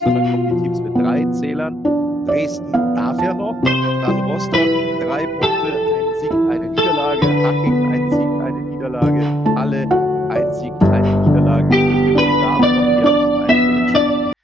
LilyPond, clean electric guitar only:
\new Staff \with { instrumentName = "Clean electric guitar" } { \time 4/4 \key g \major \tempo 4 = 67 f'8 r2. r8 | c''4 b'4 a'4 r8 a'8 | b'2. r4 | r4 g'8 b'8 d''8 d''8 e''8 d''8 | }